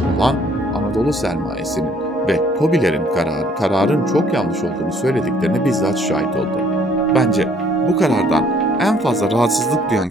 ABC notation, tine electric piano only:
X:1
M:4/4
L:1/8
Q:"Swing 16ths" 1/4=119
K:Bbm
V:1 name="Tine electric piano"
[B,CDEA]8- | [B,CDEA]6- [B,CDEA] [G,A,DEF]- | [G,A,DEF]8- | [G,A,DEF]6- [G,A,DEF] z |
[B,CDEA]8 |]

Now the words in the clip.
olan Anadolu sermayesinin ve Kobilerin karar, kararın çok yanlış olduğunu söylediklerine bizzat şahit oldum. Bence bu karardan en fazla rahatsızlık duyan